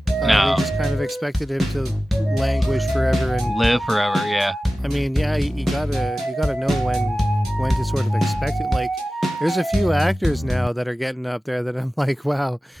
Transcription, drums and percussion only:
0.07 kick medium
0.07 closed hi-hat medium
0.33 kick medium
0.33 closed hi-hat soft
0.58 snare loud
0.58 closed hi-hat medium
0.84 snare soft
0.84 closed hi-hat medium
1.09 closed hi-hat medium
1.35 kick medium
1.35 closed hi-hat medium
1.60 snare loud
1.60 closed hi-hat medium
1.85 closed hi-hat medium
2.11 kick medium
2.11 closed hi-hat medium
2.37 snare soft
2.37 closed hi-hat medium
2.62 kick loud
2.62 closed hi-hat medium
2.88 snare soft
2.88 closed hi-hat medium
3.13 snare loud
3.13 closed hi-hat medium
3.39 closed hi-hat medium
3.64 kick medium
3.64 closed hi-hat medium
3.90 snare soft
3.90 closed hi-hat medium
4.15 snare loud
4.15 closed hi-hat medium
4.40 closed hi-hat medium
4.65 kick medium
4.65 snare soft
4.65 closed hi-hat medium
4.91 snare soft
4.91 closed hi-hat medium
5.16 kick medium
5.16 closed hi-hat medium
5.42 kick medium
5.42 closed hi-hat medium
5.67 snare loud
5.67 closed hi-hat medium
5.92 snare soft
5.92 closed hi-hat medium
6.18 snare soft
6.18 closed hi-hat medium
6.43 kick medium
6.43 closed hi-hat medium
6.68 snare loud
6.68 closed hi-hat medium
6.94 closed hi-hat medium
7.19 kick medium
7.19 closed hi-hat medium
7.45 closed hi-hat medium
7.70 kick loud
7.70 closed hi-hat medium
7.96 snare soft
7.96 closed hi-hat medium
8.21 snare loud
8.21 closed hi-hat medium
8.47 closed hi-hat medium
8.72 kick loud
8.72 closed hi-hat medium
8.97 closed hi-hat medium
9.23 snare loud
9.23 closed hi-hat medium
9.48 snare soft
9.48 closed hi-hat medium
9.74 kick medium
9.74 snare soft
9.74 closed hi-hat medium
10.00 closed hi-hat medium
10.25 kick loud
10.25 closed hi-hat medium
10.50 kick medium
10.50 closed hi-hat medium

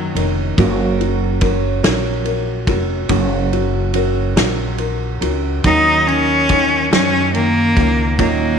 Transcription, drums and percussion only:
0.16 ride medium
0.58 kick loud
0.58 ride medium
1.01 ride soft
1.41 kick medium
1.41 ride medium
1.84 snare loud
1.84 ride medium
2.25 ride soft
2.67 kick loud
2.67 ride medium
3.09 kick loud
3.09 ride medium
3.53 ride soft
3.94 ride medium
4.37 snare loud
4.37 ride medium
4.78 ride soft
5.22 ride medium
5.64 kick loud
5.64 ride medium
6.08 ride soft
6.49 kick loud
6.49 ride medium
6.93 snare loud
6.93 ride medium
7.34 ride soft
7.77 kick loud
7.77 ride medium
8.19 kick loud
8.19 ride medium

